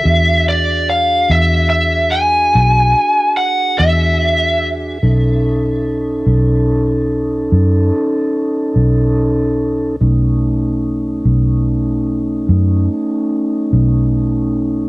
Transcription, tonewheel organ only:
0, 0, Header, 1, 2, 480
1, 0, Start_track
1, 0, Tempo, 828729
1, 36, Time_signature, 12, 3, 24, 8
1, 8621, End_track
2, 0, Start_track
2, 0, Title_t, "Tonewheel organ"
2, 0, Program_c, 0, 16
2, 17, Note_on_c, 0, 66, 58
2, 21, Note_on_c, 0, 62, 54
2, 25, Note_on_c, 0, 68, 52
2, 2883, Note_off_c, 0, 66, 0
2, 2885, Note_off_c, 0, 62, 0
2, 2887, Note_off_c, 0, 68, 0
2, 2912, Note_on_c, 0, 63, 61
2, 2912, Note_on_c, 0, 69, 54
2, 2916, Note_on_c, 0, 61, 56
2, 5769, Note_off_c, 0, 63, 0
2, 5769, Note_off_c, 0, 69, 0
2, 5771, Note_off_c, 0, 61, 0
2, 5796, Note_on_c, 0, 63, 55
2, 5800, Note_on_c, 0, 61, 59
2, 5802, Note_on_c, 0, 57, 60
2, 8621, Note_off_c, 0, 57, 0
2, 8621, Note_off_c, 0, 61, 0
2, 8621, Note_off_c, 0, 63, 0
2, 8621, End_track
0, 0, End_of_file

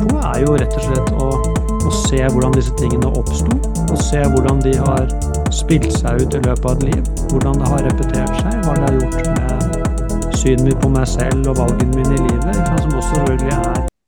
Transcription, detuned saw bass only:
0, 0, Header, 1, 2, 480
1, 0, Start_track
1, 0, Key_signature, 0, "minor"
1, 0, Tempo, 487805
1, 573, Time_signature, 4, 2, 24, 8
1, 13662, End_track
2, 0, Start_track
2, 0, Title_t, "Detuned saw bass"
2, 0, Program_c, 0, 39
2, 333, Note_on_c, 0, 33, 99
2, 431, Note_off_c, 0, 33, 0
2, 458, Note_on_c, 0, 33, 79
2, 548, Note_off_c, 0, 33, 0
2, 813, Note_on_c, 0, 33, 88
2, 911, Note_off_c, 0, 33, 0
2, 938, Note_on_c, 0, 33, 78
2, 1029, Note_off_c, 0, 33, 0
2, 1293, Note_on_c, 0, 33, 93
2, 1391, Note_off_c, 0, 33, 0
2, 1417, Note_on_c, 0, 33, 79
2, 1508, Note_off_c, 0, 33, 0
2, 1773, Note_on_c, 0, 40, 98
2, 1871, Note_off_c, 0, 40, 0
2, 1898, Note_on_c, 0, 33, 86
2, 1988, Note_off_c, 0, 33, 0
2, 2253, Note_on_c, 0, 33, 97
2, 2351, Note_off_c, 0, 33, 0
2, 2378, Note_on_c, 0, 33, 80
2, 2468, Note_off_c, 0, 33, 0
2, 2733, Note_on_c, 0, 38, 91
2, 2831, Note_off_c, 0, 38, 0
2, 2858, Note_on_c, 0, 38, 81
2, 2948, Note_off_c, 0, 38, 0
2, 3213, Note_on_c, 0, 38, 97
2, 3311, Note_off_c, 0, 38, 0
2, 3338, Note_on_c, 0, 38, 83
2, 3428, Note_off_c, 0, 38, 0
2, 3693, Note_on_c, 0, 33, 94
2, 3791, Note_off_c, 0, 33, 0
2, 3818, Note_on_c, 0, 38, 84
2, 3908, Note_off_c, 0, 38, 0
2, 4173, Note_on_c, 0, 38, 100
2, 4271, Note_off_c, 0, 38, 0
2, 4298, Note_on_c, 0, 38, 78
2, 4388, Note_off_c, 0, 38, 0
2, 4653, Note_on_c, 0, 38, 91
2, 4751, Note_off_c, 0, 38, 0
2, 4778, Note_on_c, 0, 38, 82
2, 4868, Note_off_c, 0, 38, 0
2, 5133, Note_on_c, 0, 38, 96
2, 5231, Note_off_c, 0, 38, 0
2, 5258, Note_on_c, 0, 38, 83
2, 5348, Note_off_c, 0, 38, 0
2, 5613, Note_on_c, 0, 33, 97
2, 5711, Note_off_c, 0, 33, 0
2, 5738, Note_on_c, 0, 38, 81
2, 5828, Note_off_c, 0, 38, 0
2, 6093, Note_on_c, 0, 38, 99
2, 6191, Note_off_c, 0, 38, 0
2, 6218, Note_on_c, 0, 38, 80
2, 6308, Note_off_c, 0, 38, 0
2, 6572, Note_on_c, 0, 28, 91
2, 6671, Note_off_c, 0, 28, 0
2, 6697, Note_on_c, 0, 28, 82
2, 6788, Note_off_c, 0, 28, 0
2, 7053, Note_on_c, 0, 28, 90
2, 7151, Note_off_c, 0, 28, 0
2, 7177, Note_on_c, 0, 28, 83
2, 7268, Note_off_c, 0, 28, 0
2, 7533, Note_on_c, 0, 35, 94
2, 7631, Note_off_c, 0, 35, 0
2, 7657, Note_on_c, 0, 28, 85
2, 7748, Note_off_c, 0, 28, 0
2, 8012, Note_on_c, 0, 28, 96
2, 8111, Note_off_c, 0, 28, 0
2, 8137, Note_on_c, 0, 28, 82
2, 8228, Note_off_c, 0, 28, 0
2, 8492, Note_on_c, 0, 28, 89
2, 8591, Note_off_c, 0, 28, 0
2, 8617, Note_on_c, 0, 28, 82
2, 8708, Note_off_c, 0, 28, 0
2, 8972, Note_on_c, 0, 28, 93
2, 9071, Note_off_c, 0, 28, 0
2, 9096, Note_on_c, 0, 28, 78
2, 9188, Note_off_c, 0, 28, 0
2, 9452, Note_on_c, 0, 35, 95
2, 9551, Note_off_c, 0, 35, 0
2, 9577, Note_on_c, 0, 28, 81
2, 9668, Note_off_c, 0, 28, 0
2, 9932, Note_on_c, 0, 28, 96
2, 10031, Note_off_c, 0, 28, 0
2, 10057, Note_on_c, 0, 28, 82
2, 10148, Note_off_c, 0, 28, 0
2, 10413, Note_on_c, 0, 29, 90
2, 10511, Note_off_c, 0, 29, 0
2, 10537, Note_on_c, 0, 29, 81
2, 10628, Note_off_c, 0, 29, 0
2, 10892, Note_on_c, 0, 29, 92
2, 10990, Note_off_c, 0, 29, 0
2, 11017, Note_on_c, 0, 29, 81
2, 11108, Note_off_c, 0, 29, 0
2, 11373, Note_on_c, 0, 36, 95
2, 11471, Note_off_c, 0, 36, 0
2, 11497, Note_on_c, 0, 29, 83
2, 11588, Note_off_c, 0, 29, 0
2, 11853, Note_on_c, 0, 29, 99
2, 11951, Note_off_c, 0, 29, 0
2, 11978, Note_on_c, 0, 29, 82
2, 12068, Note_off_c, 0, 29, 0
2, 12333, Note_on_c, 0, 29, 90
2, 12431, Note_off_c, 0, 29, 0
2, 12458, Note_on_c, 0, 29, 79
2, 12548, Note_off_c, 0, 29, 0
2, 12813, Note_on_c, 0, 29, 93
2, 12911, Note_off_c, 0, 29, 0
2, 12938, Note_on_c, 0, 29, 80
2, 13028, Note_off_c, 0, 29, 0
2, 13293, Note_on_c, 0, 29, 97
2, 13391, Note_off_c, 0, 29, 0
2, 13417, Note_on_c, 0, 29, 86
2, 13508, Note_off_c, 0, 29, 0
2, 13662, End_track
0, 0, End_of_file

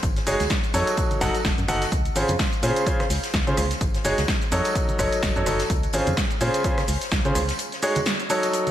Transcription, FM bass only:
0, 0, Header, 1, 2, 480
1, 0, Start_track
1, 0, Key_signature, -5, "major"
1, 0, Tempo, 472441
1, 30, Time_signature, 4, 2, 24, 8
1, 8839, End_track
2, 0, Start_track
2, 0, Title_t, "FM bass"
2, 0, Program_c, 0, 39
2, 31, Note_on_c, 0, 32, 102
2, 201, Note_off_c, 0, 32, 0
2, 271, Note_on_c, 0, 30, 81
2, 362, Note_off_c, 0, 30, 0
2, 407, Note_on_c, 0, 37, 80
2, 476, Note_off_c, 0, 37, 0
2, 750, Note_on_c, 0, 41, 84
2, 841, Note_off_c, 0, 41, 0
2, 1230, Note_on_c, 0, 30, 83
2, 1321, Note_off_c, 0, 30, 0
2, 1471, Note_on_c, 0, 30, 96
2, 1561, Note_off_c, 0, 30, 0
2, 1607, Note_on_c, 0, 42, 96
2, 1676, Note_off_c, 0, 42, 0
2, 1710, Note_on_c, 0, 30, 93
2, 1881, Note_off_c, 0, 30, 0
2, 1951, Note_on_c, 0, 37, 99
2, 2121, Note_off_c, 0, 37, 0
2, 2191, Note_on_c, 0, 32, 83
2, 2282, Note_off_c, 0, 32, 0
2, 2327, Note_on_c, 0, 41, 77
2, 2396, Note_off_c, 0, 41, 0
2, 2671, Note_on_c, 0, 46, 82
2, 2761, Note_off_c, 0, 46, 0
2, 3151, Note_on_c, 0, 37, 84
2, 3242, Note_off_c, 0, 37, 0
2, 3391, Note_on_c, 0, 37, 101
2, 3481, Note_off_c, 0, 37, 0
2, 3528, Note_on_c, 0, 49, 98
2, 3597, Note_off_c, 0, 49, 0
2, 3631, Note_on_c, 0, 37, 95
2, 3802, Note_off_c, 0, 37, 0
2, 3870, Note_on_c, 0, 32, 95
2, 4041, Note_off_c, 0, 32, 0
2, 4112, Note_on_c, 0, 30, 86
2, 4202, Note_off_c, 0, 30, 0
2, 4248, Note_on_c, 0, 37, 82
2, 4317, Note_off_c, 0, 37, 0
2, 4591, Note_on_c, 0, 41, 82
2, 4681, Note_off_c, 0, 41, 0
2, 5070, Note_on_c, 0, 30, 84
2, 5161, Note_off_c, 0, 30, 0
2, 5310, Note_on_c, 0, 30, 97
2, 5401, Note_off_c, 0, 30, 0
2, 5447, Note_on_c, 0, 42, 92
2, 5516, Note_off_c, 0, 42, 0
2, 5551, Note_on_c, 0, 30, 97
2, 5722, Note_off_c, 0, 30, 0
2, 5790, Note_on_c, 0, 37, 99
2, 5961, Note_off_c, 0, 37, 0
2, 6030, Note_on_c, 0, 32, 81
2, 6121, Note_off_c, 0, 32, 0
2, 6167, Note_on_c, 0, 41, 83
2, 6236, Note_off_c, 0, 41, 0
2, 6511, Note_on_c, 0, 46, 83
2, 6602, Note_off_c, 0, 46, 0
2, 6991, Note_on_c, 0, 37, 84
2, 7082, Note_off_c, 0, 37, 0
2, 7231, Note_on_c, 0, 37, 95
2, 7321, Note_off_c, 0, 37, 0
2, 7367, Note_on_c, 0, 49, 93
2, 7436, Note_off_c, 0, 49, 0
2, 7471, Note_on_c, 0, 37, 94
2, 7642, Note_off_c, 0, 37, 0
2, 8839, End_track
0, 0, End_of_file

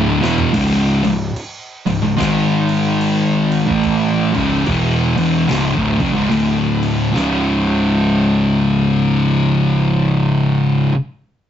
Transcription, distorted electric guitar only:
0, 0, Header, 1, 2, 480
1, 0, Start_track
1, 0, Key_signature, 4, "minor"
1, 0, Tempo, 825309
1, 315, Time_signature, 4, 2, 24, 8
1, 6683, End_track
2, 0, Start_track
2, 0, Title_t, "Distorted electric guitar"
2, 0, Program_c, 0, 30
2, 0, Note_on_c, 0, 38, 100
2, 0, Note_on_c, 0, 45, 91
2, 0, Note_on_c, 0, 50, 102
2, 120, Note_off_c, 0, 38, 0
2, 121, Note_off_c, 0, 45, 0
2, 123, Note_off_c, 0, 50, 0
2, 125, Note_on_c, 0, 40, 95
2, 129, Note_on_c, 0, 47, 102
2, 131, Note_on_c, 0, 52, 114
2, 306, Note_off_c, 0, 40, 0
2, 306, Note_off_c, 0, 47, 0
2, 308, Note_on_c, 0, 37, 106
2, 308, Note_on_c, 0, 44, 92
2, 309, Note_off_c, 0, 52, 0
2, 312, Note_on_c, 0, 49, 120
2, 596, Note_off_c, 0, 37, 0
2, 596, Note_off_c, 0, 44, 0
2, 600, Note_off_c, 0, 49, 0
2, 603, Note_on_c, 0, 37, 67
2, 603, Note_on_c, 0, 44, 68
2, 754, Note_off_c, 0, 37, 0
2, 754, Note_off_c, 0, 44, 0
2, 1084, Note_on_c, 0, 37, 58
2, 1084, Note_on_c, 0, 44, 80
2, 1167, Note_off_c, 0, 37, 0
2, 1169, Note_off_c, 0, 44, 0
2, 1174, Note_on_c, 0, 37, 59
2, 1176, Note_on_c, 0, 44, 61
2, 1255, Note_off_c, 0, 44, 0
2, 1260, Note_off_c, 0, 37, 0
2, 1262, Note_on_c, 0, 44, 92
2, 1265, Note_on_c, 0, 51, 100
2, 1269, Note_on_c, 0, 56, 99
2, 2130, Note_off_c, 0, 44, 0
2, 2131, Note_off_c, 0, 51, 0
2, 2133, Note_off_c, 0, 56, 0
2, 2134, Note_on_c, 0, 45, 90
2, 2139, Note_on_c, 0, 52, 83
2, 2142, Note_on_c, 0, 57, 93
2, 2516, Note_off_c, 0, 45, 0
2, 2519, Note_off_c, 0, 52, 0
2, 2519, Note_on_c, 0, 37, 100
2, 2521, Note_off_c, 0, 57, 0
2, 2522, Note_on_c, 0, 44, 88
2, 2525, Note_on_c, 0, 49, 96
2, 2703, Note_off_c, 0, 37, 0
2, 2705, Note_off_c, 0, 44, 0
2, 2706, Note_off_c, 0, 49, 0
2, 2711, Note_on_c, 0, 47, 109
2, 2712, Note_on_c, 0, 40, 93
2, 2714, Note_on_c, 0, 52, 97
2, 2998, Note_off_c, 0, 40, 0
2, 3000, Note_off_c, 0, 47, 0
2, 3001, Note_off_c, 0, 52, 0
2, 3005, Note_on_c, 0, 40, 93
2, 3007, Note_on_c, 0, 47, 92
2, 3009, Note_on_c, 0, 52, 95
2, 3186, Note_off_c, 0, 40, 0
2, 3187, Note_off_c, 0, 47, 0
2, 3188, Note_off_c, 0, 52, 0
2, 3190, Note_on_c, 0, 37, 94
2, 3194, Note_on_c, 0, 44, 99
2, 3331, Note_off_c, 0, 37, 0
2, 3333, Note_off_c, 0, 44, 0
2, 3338, Note_on_c, 0, 38, 79
2, 3345, Note_on_c, 0, 45, 82
2, 3479, Note_off_c, 0, 38, 0
2, 3483, Note_off_c, 0, 45, 0
2, 3488, Note_on_c, 0, 42, 75
2, 3491, Note_on_c, 0, 49, 90
2, 3570, Note_off_c, 0, 42, 0
2, 3572, Note_on_c, 0, 37, 87
2, 3573, Note_off_c, 0, 49, 0
2, 3575, Note_on_c, 0, 44, 114
2, 3664, Note_off_c, 0, 37, 0
2, 3666, Note_off_c, 0, 44, 0
2, 3666, Note_on_c, 0, 38, 87
2, 3669, Note_on_c, 0, 45, 92
2, 3670, Note_on_c, 0, 50, 95
2, 4137, Note_off_c, 0, 38, 0
2, 4139, Note_on_c, 0, 37, 102
2, 4147, Note_off_c, 0, 45, 0
2, 4147, Note_off_c, 0, 50, 0
2, 4152, Note_on_c, 0, 44, 107
2, 4163, Note_on_c, 0, 49, 108
2, 6344, Note_off_c, 0, 37, 0
2, 6357, Note_off_c, 0, 44, 0
2, 6367, Note_off_c, 0, 49, 0
2, 6683, End_track
0, 0, End_of_file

